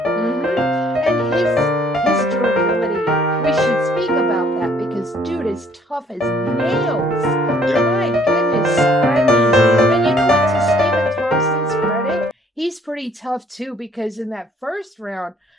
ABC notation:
X:1
M:4/4
L:1/16
Q:1/4=118
K:Bb
V:1 name="Grand piano"
[Bd]3 c [cf]3 e d B c e [Bd]3 f | d c B c B c B A [GB]3 e [Gc]3 B | [FB]4 [FA]8 z4 | [Bd]2 B c [FB]3 A [FB]2 d c [Bd]3 e |
[Bd]3 c [cf]2 d e [Bd]2 [Ac]2 d f e f | d e f e d c d c [GB]3 A [GB]2 c d |]
V:2 name="Grand piano" clef=bass
F,4 C,4 B,,4 D,4 | G,4 F,4 E,4 E,4 | [F,C]4 C,4 F,,4 z4 | B,,2 C,2 D,2 E,2 D,2 C,2 B,,4 |
F,2 E,2 D,2 C,2 B,,2 A,,2 B,,2 C,2 | G,,8 E,4 G,4 |]